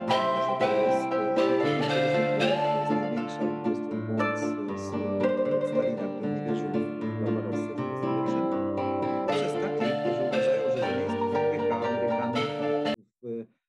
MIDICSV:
0, 0, Header, 1, 5, 480
1, 0, Start_track
1, 0, Key_signature, -1, "minor"
1, 0, Tempo, 510638
1, 86, Time_signature, 6, 3, 24, 8
1, 12166, End_track
2, 0, Start_track
2, 0, Title_t, "Quena"
2, 0, Program_c, 0, 77
2, 85, Note_on_c, 0, 84, 89
2, 533, Note_off_c, 0, 84, 0
2, 565, Note_on_c, 0, 79, 69
2, 1002, Note_off_c, 0, 79, 0
2, 1292, Note_on_c, 0, 74, 64
2, 1545, Note_on_c, 0, 77, 77
2, 1559, Note_off_c, 0, 74, 0
2, 1698, Note_on_c, 0, 81, 62
2, 1713, Note_off_c, 0, 77, 0
2, 1786, Note_on_c, 0, 77, 77
2, 1800, Note_off_c, 0, 81, 0
2, 2259, Note_off_c, 0, 77, 0
2, 2274, Note_on_c, 0, 81, 75
2, 2766, Note_off_c, 0, 81, 0
2, 12166, End_track
3, 0, Start_track
3, 0, Title_t, "Charango"
3, 0, Program_c, 1, 24
3, 89, Note_on_c, 1, 67, 87
3, 90, Note_on_c, 1, 64, 87
3, 95, Note_on_c, 1, 76, 91
3, 96, Note_on_c, 1, 79, 87
3, 103, Note_on_c, 1, 72, 82
3, 320, Note_off_c, 1, 76, 0
3, 326, Note_off_c, 1, 64, 0
3, 328, Note_off_c, 1, 67, 0
3, 328, Note_off_c, 1, 72, 0
3, 331, Note_on_c, 1, 76, 53
3, 332, Note_off_c, 1, 79, 0
3, 338, Note_on_c, 1, 64, 62
3, 340, Note_on_c, 1, 72, 63
3, 344, Note_on_c, 1, 79, 67
3, 443, Note_off_c, 1, 79, 0
3, 449, Note_off_c, 1, 76, 0
3, 451, Note_off_c, 1, 72, 0
3, 452, Note_off_c, 1, 64, 0
3, 454, Note_on_c, 1, 79, 54
3, 462, Note_on_c, 1, 72, 41
3, 475, Note_on_c, 1, 64, 41
3, 558, Note_off_c, 1, 64, 0
3, 560, Note_off_c, 1, 72, 0
3, 562, Note_off_c, 1, 79, 0
3, 569, Note_on_c, 1, 64, 86
3, 571, Note_on_c, 1, 67, 80
3, 571, Note_on_c, 1, 72, 86
3, 571, Note_on_c, 1, 76, 90
3, 574, Note_on_c, 1, 79, 88
3, 809, Note_off_c, 1, 64, 0
3, 809, Note_off_c, 1, 67, 0
3, 809, Note_off_c, 1, 76, 0
3, 810, Note_off_c, 1, 72, 0
3, 811, Note_off_c, 1, 79, 0
3, 820, Note_on_c, 1, 76, 60
3, 831, Note_on_c, 1, 79, 59
3, 832, Note_on_c, 1, 64, 62
3, 834, Note_on_c, 1, 72, 62
3, 930, Note_off_c, 1, 79, 0
3, 934, Note_off_c, 1, 76, 0
3, 936, Note_off_c, 1, 72, 0
3, 940, Note_off_c, 1, 64, 0
3, 941, Note_on_c, 1, 79, 55
3, 948, Note_on_c, 1, 72, 54
3, 954, Note_on_c, 1, 64, 44
3, 1032, Note_off_c, 1, 64, 0
3, 1036, Note_off_c, 1, 72, 0
3, 1037, Note_off_c, 1, 79, 0
3, 1043, Note_on_c, 1, 67, 70
3, 1044, Note_on_c, 1, 64, 83
3, 1048, Note_on_c, 1, 72, 81
3, 1048, Note_on_c, 1, 76, 70
3, 1048, Note_on_c, 1, 79, 81
3, 1268, Note_off_c, 1, 64, 0
3, 1270, Note_off_c, 1, 76, 0
3, 1273, Note_off_c, 1, 72, 0
3, 1280, Note_on_c, 1, 64, 69
3, 1282, Note_on_c, 1, 76, 67
3, 1284, Note_off_c, 1, 79, 0
3, 1284, Note_on_c, 1, 72, 75
3, 1286, Note_off_c, 1, 67, 0
3, 1295, Note_on_c, 1, 79, 68
3, 1377, Note_off_c, 1, 79, 0
3, 1387, Note_off_c, 1, 72, 0
3, 1388, Note_on_c, 1, 79, 44
3, 1397, Note_off_c, 1, 64, 0
3, 1398, Note_on_c, 1, 72, 48
3, 1405, Note_off_c, 1, 76, 0
3, 1408, Note_on_c, 1, 64, 43
3, 1490, Note_off_c, 1, 64, 0
3, 1494, Note_on_c, 1, 69, 82
3, 1500, Note_off_c, 1, 72, 0
3, 1504, Note_on_c, 1, 74, 86
3, 1506, Note_on_c, 1, 77, 86
3, 1519, Note_off_c, 1, 79, 0
3, 1742, Note_off_c, 1, 69, 0
3, 1753, Note_on_c, 1, 69, 59
3, 1755, Note_off_c, 1, 74, 0
3, 1758, Note_off_c, 1, 77, 0
3, 1766, Note_on_c, 1, 74, 65
3, 1770, Note_on_c, 1, 77, 70
3, 1877, Note_off_c, 1, 77, 0
3, 1882, Note_off_c, 1, 69, 0
3, 1888, Note_off_c, 1, 74, 0
3, 1888, Note_on_c, 1, 77, 51
3, 1903, Note_on_c, 1, 74, 39
3, 1996, Note_off_c, 1, 74, 0
3, 2001, Note_on_c, 1, 69, 87
3, 2002, Note_off_c, 1, 77, 0
3, 2007, Note_on_c, 1, 74, 86
3, 2013, Note_on_c, 1, 77, 83
3, 2227, Note_off_c, 1, 69, 0
3, 2238, Note_on_c, 1, 69, 51
3, 2239, Note_off_c, 1, 74, 0
3, 2244, Note_off_c, 1, 77, 0
3, 2250, Note_on_c, 1, 74, 64
3, 2255, Note_on_c, 1, 77, 68
3, 2356, Note_off_c, 1, 77, 0
3, 2365, Note_off_c, 1, 69, 0
3, 2367, Note_on_c, 1, 77, 55
3, 2368, Note_off_c, 1, 74, 0
3, 2379, Note_on_c, 1, 74, 41
3, 2475, Note_off_c, 1, 74, 0
3, 2484, Note_on_c, 1, 69, 76
3, 2486, Note_on_c, 1, 74, 68
3, 2487, Note_off_c, 1, 77, 0
3, 2499, Note_on_c, 1, 77, 74
3, 2711, Note_off_c, 1, 69, 0
3, 2721, Note_off_c, 1, 74, 0
3, 2723, Note_on_c, 1, 69, 55
3, 2728, Note_off_c, 1, 77, 0
3, 2733, Note_on_c, 1, 74, 62
3, 2740, Note_on_c, 1, 77, 70
3, 2833, Note_off_c, 1, 77, 0
3, 2844, Note_on_c, 1, 77, 57
3, 2847, Note_off_c, 1, 74, 0
3, 2848, Note_off_c, 1, 69, 0
3, 2858, Note_on_c, 1, 74, 46
3, 2968, Note_off_c, 1, 77, 0
3, 2975, Note_off_c, 1, 74, 0
3, 2975, Note_on_c, 1, 65, 54
3, 2983, Note_on_c, 1, 69, 77
3, 3898, Note_off_c, 1, 65, 0
3, 3930, Note_off_c, 1, 69, 0
3, 3942, Note_on_c, 1, 69, 65
3, 3949, Note_on_c, 1, 74, 83
3, 4862, Note_off_c, 1, 69, 0
3, 4918, Note_off_c, 1, 74, 0
3, 4920, Note_on_c, 1, 67, 53
3, 4922, Note_on_c, 1, 72, 67
3, 4959, Note_off_c, 1, 72, 0
3, 4971, Note_on_c, 1, 72, 52
3, 4975, Note_off_c, 1, 67, 0
3, 5034, Note_off_c, 1, 72, 0
3, 5050, Note_on_c, 1, 72, 46
3, 5109, Note_off_c, 1, 72, 0
3, 5124, Note_on_c, 1, 72, 43
3, 5171, Note_off_c, 1, 72, 0
3, 5182, Note_on_c, 1, 72, 47
3, 5245, Note_off_c, 1, 72, 0
3, 5272, Note_on_c, 1, 72, 40
3, 5320, Note_off_c, 1, 72, 0
3, 5331, Note_on_c, 1, 72, 49
3, 5391, Note_off_c, 1, 72, 0
3, 5405, Note_on_c, 1, 72, 42
3, 5463, Note_off_c, 1, 72, 0
3, 5472, Note_on_c, 1, 72, 53
3, 5531, Note_off_c, 1, 72, 0
3, 8724, Note_on_c, 1, 74, 70
3, 8728, Note_on_c, 1, 69, 65
3, 8737, Note_on_c, 1, 77, 82
3, 8961, Note_off_c, 1, 69, 0
3, 8969, Note_off_c, 1, 74, 0
3, 8972, Note_on_c, 1, 69, 42
3, 8976, Note_off_c, 1, 77, 0
3, 8982, Note_on_c, 1, 74, 51
3, 8992, Note_on_c, 1, 77, 55
3, 9084, Note_off_c, 1, 77, 0
3, 9094, Note_off_c, 1, 69, 0
3, 9095, Note_on_c, 1, 77, 39
3, 9099, Note_off_c, 1, 74, 0
3, 9110, Note_on_c, 1, 74, 31
3, 9210, Note_off_c, 1, 74, 0
3, 9212, Note_on_c, 1, 69, 70
3, 9213, Note_off_c, 1, 77, 0
3, 9221, Note_on_c, 1, 74, 75
3, 9224, Note_on_c, 1, 77, 77
3, 9444, Note_off_c, 1, 69, 0
3, 9455, Note_off_c, 1, 74, 0
3, 9455, Note_off_c, 1, 77, 0
3, 9455, Note_on_c, 1, 69, 50
3, 9466, Note_on_c, 1, 74, 56
3, 9466, Note_on_c, 1, 77, 57
3, 9574, Note_off_c, 1, 69, 0
3, 9577, Note_off_c, 1, 77, 0
3, 9580, Note_off_c, 1, 74, 0
3, 9589, Note_on_c, 1, 77, 45
3, 9596, Note_on_c, 1, 74, 40
3, 9689, Note_on_c, 1, 69, 67
3, 9691, Note_off_c, 1, 77, 0
3, 9693, Note_off_c, 1, 74, 0
3, 9703, Note_on_c, 1, 77, 65
3, 9704, Note_on_c, 1, 74, 68
3, 9931, Note_off_c, 1, 69, 0
3, 9937, Note_off_c, 1, 77, 0
3, 9938, Note_off_c, 1, 74, 0
3, 9945, Note_on_c, 1, 69, 47
3, 9948, Note_on_c, 1, 74, 52
3, 9954, Note_on_c, 1, 77, 50
3, 10055, Note_off_c, 1, 77, 0
3, 10058, Note_off_c, 1, 69, 0
3, 10060, Note_off_c, 1, 74, 0
3, 10067, Note_on_c, 1, 77, 43
3, 10074, Note_on_c, 1, 74, 32
3, 10164, Note_off_c, 1, 74, 0
3, 10167, Note_on_c, 1, 67, 61
3, 10171, Note_off_c, 1, 77, 0
3, 10172, Note_on_c, 1, 82, 69
3, 10174, Note_on_c, 1, 79, 66
3, 10175, Note_on_c, 1, 74, 78
3, 10176, Note_on_c, 1, 70, 71
3, 10407, Note_off_c, 1, 79, 0
3, 10409, Note_off_c, 1, 67, 0
3, 10411, Note_off_c, 1, 82, 0
3, 10412, Note_off_c, 1, 74, 0
3, 10413, Note_off_c, 1, 70, 0
3, 10418, Note_on_c, 1, 79, 48
3, 10423, Note_on_c, 1, 70, 44
3, 10427, Note_on_c, 1, 74, 54
3, 10427, Note_on_c, 1, 82, 52
3, 10528, Note_off_c, 1, 82, 0
3, 10534, Note_off_c, 1, 74, 0
3, 10534, Note_off_c, 1, 79, 0
3, 10536, Note_off_c, 1, 70, 0
3, 10539, Note_on_c, 1, 82, 40
3, 10545, Note_on_c, 1, 74, 38
3, 10556, Note_on_c, 1, 70, 34
3, 10652, Note_off_c, 1, 70, 0
3, 10654, Note_off_c, 1, 82, 0
3, 10657, Note_off_c, 1, 74, 0
3, 10664, Note_on_c, 1, 70, 68
3, 10667, Note_on_c, 1, 67, 65
3, 10667, Note_on_c, 1, 79, 75
3, 10669, Note_on_c, 1, 74, 70
3, 10671, Note_on_c, 1, 82, 71
3, 10878, Note_off_c, 1, 79, 0
3, 10881, Note_off_c, 1, 70, 0
3, 10883, Note_off_c, 1, 74, 0
3, 10890, Note_off_c, 1, 82, 0
3, 10890, Note_on_c, 1, 79, 57
3, 10892, Note_on_c, 1, 70, 62
3, 10894, Note_on_c, 1, 74, 60
3, 10897, Note_off_c, 1, 67, 0
3, 10901, Note_on_c, 1, 82, 60
3, 11000, Note_off_c, 1, 82, 0
3, 11009, Note_off_c, 1, 79, 0
3, 11010, Note_off_c, 1, 70, 0
3, 11011, Note_off_c, 1, 74, 0
3, 11011, Note_on_c, 1, 82, 50
3, 11021, Note_on_c, 1, 74, 49
3, 11025, Note_on_c, 1, 70, 43
3, 11117, Note_off_c, 1, 70, 0
3, 11122, Note_off_c, 1, 74, 0
3, 11126, Note_on_c, 1, 79, 69
3, 11127, Note_on_c, 1, 67, 72
3, 11129, Note_off_c, 1, 82, 0
3, 11129, Note_on_c, 1, 70, 68
3, 11133, Note_on_c, 1, 74, 74
3, 11141, Note_on_c, 1, 82, 75
3, 11363, Note_off_c, 1, 79, 0
3, 11366, Note_off_c, 1, 67, 0
3, 11367, Note_off_c, 1, 70, 0
3, 11369, Note_off_c, 1, 74, 0
3, 11373, Note_off_c, 1, 82, 0
3, 11375, Note_on_c, 1, 79, 65
3, 11377, Note_on_c, 1, 70, 56
3, 11381, Note_on_c, 1, 74, 60
3, 11388, Note_on_c, 1, 82, 61
3, 11476, Note_off_c, 1, 82, 0
3, 11487, Note_off_c, 1, 74, 0
3, 11487, Note_on_c, 1, 82, 38
3, 11489, Note_off_c, 1, 70, 0
3, 11490, Note_off_c, 1, 79, 0
3, 11498, Note_on_c, 1, 74, 42
3, 11500, Note_on_c, 1, 70, 37
3, 11598, Note_off_c, 1, 74, 0
3, 11604, Note_off_c, 1, 70, 0
3, 11605, Note_off_c, 1, 82, 0
3, 11607, Note_on_c, 1, 69, 78
3, 11609, Note_on_c, 1, 74, 77
3, 11614, Note_on_c, 1, 77, 69
3, 11844, Note_off_c, 1, 69, 0
3, 11845, Note_off_c, 1, 74, 0
3, 11848, Note_off_c, 1, 77, 0
3, 11862, Note_on_c, 1, 69, 52
3, 11872, Note_on_c, 1, 74, 50
3, 11875, Note_on_c, 1, 77, 62
3, 11967, Note_off_c, 1, 77, 0
3, 11972, Note_off_c, 1, 69, 0
3, 11977, Note_off_c, 1, 74, 0
3, 11978, Note_on_c, 1, 77, 42
3, 11991, Note_on_c, 1, 74, 33
3, 12072, Note_off_c, 1, 74, 0
3, 12072, Note_off_c, 1, 77, 0
3, 12079, Note_on_c, 1, 69, 66
3, 12083, Note_on_c, 1, 74, 71
3, 12084, Note_on_c, 1, 77, 66
3, 12166, Note_off_c, 1, 69, 0
3, 12166, Note_off_c, 1, 74, 0
3, 12166, Note_off_c, 1, 77, 0
3, 12166, End_track
4, 0, Start_track
4, 0, Title_t, "Pan flute"
4, 0, Program_c, 2, 75
4, 102, Note_on_c, 2, 76, 99
4, 542, Note_off_c, 2, 76, 0
4, 582, Note_on_c, 2, 72, 82
4, 1011, Note_off_c, 2, 72, 0
4, 1297, Note_on_c, 2, 67, 80
4, 1547, Note_on_c, 2, 69, 95
4, 1561, Note_off_c, 2, 67, 0
4, 1706, Note_on_c, 2, 74, 71
4, 1720, Note_off_c, 2, 69, 0
4, 1774, Note_on_c, 2, 72, 109
4, 1789, Note_off_c, 2, 74, 0
4, 2248, Note_off_c, 2, 72, 0
4, 2254, Note_on_c, 2, 74, 95
4, 2756, Note_off_c, 2, 74, 0
4, 8761, Note_on_c, 2, 69, 74
4, 9195, Note_off_c, 2, 69, 0
4, 9240, Note_on_c, 2, 74, 78
4, 9674, Note_off_c, 2, 74, 0
4, 9705, Note_on_c, 2, 72, 87
4, 10113, Note_off_c, 2, 72, 0
4, 10113, Note_on_c, 2, 72, 51
4, 10198, Note_on_c, 2, 70, 71
4, 10212, Note_off_c, 2, 72, 0
4, 11379, Note_off_c, 2, 70, 0
4, 11616, Note_on_c, 2, 69, 77
4, 12083, Note_on_c, 2, 74, 89
4, 12097, Note_off_c, 2, 69, 0
4, 12166, Note_off_c, 2, 74, 0
4, 12166, End_track
5, 0, Start_track
5, 0, Title_t, "Nylon-string guitar"
5, 0, Program_c, 3, 24
5, 71, Note_on_c, 3, 48, 68
5, 560, Note_on_c, 3, 55, 55
5, 566, Note_on_c, 3, 60, 50
5, 567, Note_on_c, 3, 64, 58
5, 787, Note_off_c, 3, 55, 0
5, 789, Note_off_c, 3, 60, 0
5, 791, Note_off_c, 3, 64, 0
5, 797, Note_on_c, 3, 55, 46
5, 802, Note_on_c, 3, 60, 45
5, 803, Note_on_c, 3, 64, 48
5, 1267, Note_off_c, 3, 60, 0
5, 1269, Note_off_c, 3, 55, 0
5, 1272, Note_off_c, 3, 64, 0
5, 1279, Note_on_c, 3, 55, 46
5, 1281, Note_on_c, 3, 60, 47
5, 1284, Note_on_c, 3, 64, 55
5, 1485, Note_off_c, 3, 48, 0
5, 1517, Note_off_c, 3, 55, 0
5, 1517, Note_off_c, 3, 60, 0
5, 1520, Note_off_c, 3, 64, 0
5, 1530, Note_on_c, 3, 50, 68
5, 2000, Note_on_c, 3, 57, 56
5, 2008, Note_on_c, 3, 62, 45
5, 2012, Note_on_c, 3, 65, 60
5, 2239, Note_off_c, 3, 57, 0
5, 2246, Note_off_c, 3, 62, 0
5, 2250, Note_off_c, 3, 65, 0
5, 2250, Note_on_c, 3, 57, 44
5, 2258, Note_on_c, 3, 62, 45
5, 2262, Note_on_c, 3, 65, 45
5, 2707, Note_off_c, 3, 57, 0
5, 2710, Note_off_c, 3, 62, 0
5, 2716, Note_off_c, 3, 65, 0
5, 2717, Note_on_c, 3, 57, 47
5, 2723, Note_on_c, 3, 62, 42
5, 2727, Note_on_c, 3, 65, 51
5, 2935, Note_off_c, 3, 50, 0
5, 2958, Note_off_c, 3, 57, 0
5, 2960, Note_off_c, 3, 62, 0
5, 2963, Note_off_c, 3, 65, 0
5, 2970, Note_on_c, 3, 50, 54
5, 3201, Note_on_c, 3, 57, 40
5, 3206, Note_on_c, 3, 62, 36
5, 3210, Note_on_c, 3, 65, 43
5, 3413, Note_off_c, 3, 57, 0
5, 3415, Note_off_c, 3, 62, 0
5, 3423, Note_on_c, 3, 57, 42
5, 3426, Note_off_c, 3, 65, 0
5, 3430, Note_on_c, 3, 62, 39
5, 3437, Note_on_c, 3, 65, 48
5, 3438, Note_off_c, 3, 50, 0
5, 3675, Note_on_c, 3, 45, 48
5, 3821, Note_off_c, 3, 57, 0
5, 3822, Note_off_c, 3, 62, 0
5, 3829, Note_off_c, 3, 65, 0
5, 3923, Note_on_c, 3, 57, 40
5, 3927, Note_on_c, 3, 62, 37
5, 3931, Note_on_c, 3, 65, 43
5, 4138, Note_off_c, 3, 57, 0
5, 4140, Note_off_c, 3, 62, 0
5, 4148, Note_off_c, 3, 65, 0
5, 4148, Note_on_c, 3, 57, 37
5, 4151, Note_off_c, 3, 45, 0
5, 4153, Note_on_c, 3, 62, 36
5, 4159, Note_on_c, 3, 65, 40
5, 4352, Note_off_c, 3, 57, 0
5, 4353, Note_off_c, 3, 62, 0
5, 4358, Note_off_c, 3, 65, 0
5, 4403, Note_on_c, 3, 43, 54
5, 4624, Note_on_c, 3, 55, 36
5, 4632, Note_on_c, 3, 58, 34
5, 4637, Note_on_c, 3, 62, 40
5, 4875, Note_off_c, 3, 43, 0
5, 4876, Note_off_c, 3, 55, 0
5, 4880, Note_off_c, 3, 58, 0
5, 4880, Note_off_c, 3, 62, 0
5, 4887, Note_on_c, 3, 55, 45
5, 4891, Note_on_c, 3, 58, 43
5, 4893, Note_on_c, 3, 62, 49
5, 5125, Note_on_c, 3, 50, 54
5, 5275, Note_off_c, 3, 55, 0
5, 5278, Note_off_c, 3, 58, 0
5, 5278, Note_off_c, 3, 62, 0
5, 5377, Note_on_c, 3, 55, 37
5, 5378, Note_on_c, 3, 58, 38
5, 5382, Note_on_c, 3, 62, 46
5, 5597, Note_off_c, 3, 50, 0
5, 5600, Note_off_c, 3, 55, 0
5, 5605, Note_off_c, 3, 58, 0
5, 5607, Note_off_c, 3, 62, 0
5, 5611, Note_on_c, 3, 55, 41
5, 5616, Note_on_c, 3, 58, 37
5, 5619, Note_on_c, 3, 62, 46
5, 5806, Note_off_c, 3, 55, 0
5, 5809, Note_off_c, 3, 58, 0
5, 5810, Note_off_c, 3, 62, 0
5, 5858, Note_on_c, 3, 50, 57
5, 6091, Note_on_c, 3, 57, 38
5, 6095, Note_on_c, 3, 62, 36
5, 6097, Note_on_c, 3, 65, 40
5, 6321, Note_off_c, 3, 57, 0
5, 6322, Note_off_c, 3, 65, 0
5, 6324, Note_off_c, 3, 50, 0
5, 6329, Note_off_c, 3, 62, 0
5, 6332, Note_on_c, 3, 57, 48
5, 6333, Note_on_c, 3, 65, 50
5, 6340, Note_on_c, 3, 62, 40
5, 6591, Note_on_c, 3, 45, 54
5, 6719, Note_off_c, 3, 57, 0
5, 6719, Note_off_c, 3, 65, 0
5, 6724, Note_off_c, 3, 62, 0
5, 6823, Note_on_c, 3, 57, 41
5, 6827, Note_on_c, 3, 62, 36
5, 6831, Note_on_c, 3, 65, 40
5, 7050, Note_off_c, 3, 45, 0
5, 7055, Note_off_c, 3, 57, 0
5, 7062, Note_off_c, 3, 62, 0
5, 7065, Note_off_c, 3, 65, 0
5, 7066, Note_on_c, 3, 57, 42
5, 7073, Note_on_c, 3, 62, 37
5, 7079, Note_on_c, 3, 65, 43
5, 7255, Note_off_c, 3, 57, 0
5, 7259, Note_off_c, 3, 62, 0
5, 7261, Note_off_c, 3, 65, 0
5, 7310, Note_on_c, 3, 48, 58
5, 7542, Note_on_c, 3, 55, 40
5, 7544, Note_on_c, 3, 60, 36
5, 7548, Note_on_c, 3, 64, 43
5, 7754, Note_off_c, 3, 55, 0
5, 7766, Note_on_c, 3, 55, 47
5, 7768, Note_off_c, 3, 60, 0
5, 7769, Note_off_c, 3, 64, 0
5, 7770, Note_off_c, 3, 48, 0
5, 7778, Note_on_c, 3, 60, 38
5, 7781, Note_on_c, 3, 64, 51
5, 8005, Note_on_c, 3, 43, 49
5, 8154, Note_off_c, 3, 55, 0
5, 8162, Note_off_c, 3, 60, 0
5, 8163, Note_off_c, 3, 64, 0
5, 8246, Note_on_c, 3, 55, 37
5, 8247, Note_on_c, 3, 60, 33
5, 8250, Note_on_c, 3, 64, 47
5, 8466, Note_off_c, 3, 60, 0
5, 8470, Note_off_c, 3, 55, 0
5, 8471, Note_off_c, 3, 64, 0
5, 8476, Note_off_c, 3, 43, 0
5, 8480, Note_on_c, 3, 60, 41
5, 8481, Note_on_c, 3, 55, 40
5, 8483, Note_on_c, 3, 64, 48
5, 8677, Note_off_c, 3, 60, 0
5, 8679, Note_off_c, 3, 55, 0
5, 8680, Note_off_c, 3, 64, 0
5, 8733, Note_on_c, 3, 50, 50
5, 8968, Note_on_c, 3, 65, 39
5, 9199, Note_on_c, 3, 57, 43
5, 9204, Note_off_c, 3, 65, 0
5, 9439, Note_off_c, 3, 57, 0
5, 9445, Note_on_c, 3, 65, 41
5, 9682, Note_off_c, 3, 65, 0
5, 9700, Note_on_c, 3, 57, 46
5, 9924, Note_on_c, 3, 65, 39
5, 9929, Note_off_c, 3, 57, 0
5, 10133, Note_off_c, 3, 50, 0
5, 10160, Note_off_c, 3, 65, 0
5, 10161, Note_on_c, 3, 43, 56
5, 10404, Note_on_c, 3, 58, 45
5, 10639, Note_off_c, 3, 58, 0
5, 10641, Note_on_c, 3, 50, 48
5, 10873, Note_on_c, 3, 58, 44
5, 10877, Note_off_c, 3, 50, 0
5, 11109, Note_on_c, 3, 74, 51
5, 11110, Note_off_c, 3, 58, 0
5, 11114, Note_on_c, 3, 62, 45
5, 11340, Note_off_c, 3, 74, 0
5, 11347, Note_off_c, 3, 62, 0
5, 11350, Note_on_c, 3, 58, 46
5, 11358, Note_on_c, 3, 70, 55
5, 11562, Note_off_c, 3, 43, 0
5, 11584, Note_off_c, 3, 70, 0
5, 11589, Note_off_c, 3, 58, 0
5, 11592, Note_on_c, 3, 50, 62
5, 11835, Note_on_c, 3, 62, 41
5, 12070, Note_off_c, 3, 62, 0
5, 12081, Note_on_c, 3, 57, 48
5, 12166, Note_off_c, 3, 50, 0
5, 12166, Note_off_c, 3, 57, 0
5, 12166, End_track
0, 0, End_of_file